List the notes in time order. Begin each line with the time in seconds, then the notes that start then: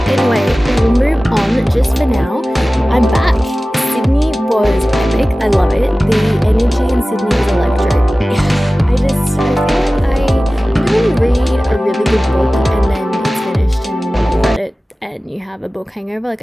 Already playing: G3 D4 F4 B4 G5
0.06 G2, snare, closed hi-hat
0.18 B3 D4 F4 G4, snare, closed hi-hat
0.36 snare, closed hi-hat
0.47 G1, kick, snare
0.65 snare, closed hi-hat
0.77 A1 A3 C4 E4 G4, kick, closed hi-hat
0.95 A1, closed hi-hat
1.00 A5
1.19 C5
1.25 A1, closed hi-hat
1.37 snare, closed hi-hat
1.67 C2, kick
1.84 closed hi-hat
1.96 closed hi-hat
2.14 C2, closed hi-hat
2.44 closed hi-hat
2.55 C2, snare, closed hi-hat
2.73 closed hi-hat
3.03 A3 C4 E4 G4, closed hi-hat
3.09 closed hi-hat
3.15 A3 C4 E4 G4, kick, closed hi-hat
3.24 closed hi-hat
3.33 closed hi-hat
3.36 closed hi-hat
3.39 closed hi-hat
3.42 closed hi-hat
3.45 closed hi-hat
3.49 closed hi-hat
3.54 closed hi-hat
3.58 closed hi-hat
3.62 closed hi-hat
3.74 snare, closed hi-hat
4.04 kick
4.22 closed hi-hat
4.33 closed hi-hat
4.51 closed hi-hat
4.63 A1, snare
4.81 A1, closed hi-hat
4.83 closed hi-hat
4.89 snare, closed hi-hat
4.93 A3 C4 E4 G4, closed hi-hat
5.03 closed hi-hat
5.11 closed hi-hat
5.23 kick
5.41 closed hi-hat
5.52 G1 G3 B3 D4 F4 G4 B4, kick, closed hi-hat
5.65 G5
5.70 G1, closed hi-hat
5.77 B4
6.00 G1, closed hi-hat
6.12 snare, closed hi-hat
6.42 B1, kick
6.60 closed hi-hat
6.71 closed hi-hat
6.89 B1, closed hi-hat
7.19 closed hi-hat
7.31 B1, snare, closed hi-hat
7.49 closed hi-hat
7.79 B3 D4 F4 G4, closed hi-hat
7.90 B3 D4 F4 G4, kick, closed hi-hat
8.08 closed hi-hat
8.20 G2
8.38 G1, closed hi-hat
8.50 snare, closed hi-hat
8.80 G1, kick
8.97 closed hi-hat
9.09 closed hi-hat
9.27 closed hi-hat
9.39 B3 D4 F4 G4, snare
9.56 B3 D4 F4 A4, closed hi-hat
9.69 F1, snare, closed hi-hat
9.87 closed hi-hat
9.98 kick
10.16 closed hi-hat
10.27 A1 A3 C4 E4 G4, kick, closed hi-hat
10.46 A1, closed hi-hat
10.58 C5, snare
10.75 A1, snare, closed hi-hat
10.87 snare, closed hi-hat
11.00 A5
11.17 C2, kick
11.35 closed hi-hat
11.47 closed hi-hat
11.64 C2, closed hi-hat
11.94 snare, closed hi-hat
12.06 C2, snare, closed hi-hat
12.24 closed hi-hat
12.53 A3 C4 E4 G4, closed hi-hat
12.65 A3 C4 E4 G4 A4, kick, closed hi-hat
12.83 closed hi-hat
12.95 snare
13.13 snare, closed hi-hat
13.25 snare, closed hi-hat
13.55 kick
13.73 closed hi-hat
13.84 closed hi-hat
14.02 closed hi-hat
14.14 A1, snare
14.32 A1, closed hi-hat
14.44 A3 C4 E4 G4, snare, closed hi-hat